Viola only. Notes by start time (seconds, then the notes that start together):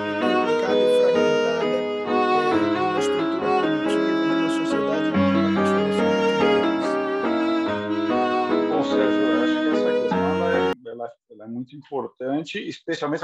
Already playing: D#4
0.22 F#4
0.46 A#4
0.67 B4
1.15 A#4
1.61 G#4
2.07 F#4
2.51 E4
2.75 F#4
2.97 G#4
3.19 E4
3.41 F#4
3.63 D#4
3.84 E4
4.71 C#4
4.93 D#4
5.14 C#4
5.34 E4
5.56 G4
5.78 G#4
5.99 A#4
6.41 G#4
6.63 E4
6.84 G4
7.25 E4
7.68 D#4
7.90 E4
8.10 F#4
8.51 E4
8.72 C#4
8.93 D#4
9.73 B4
10.13 A#4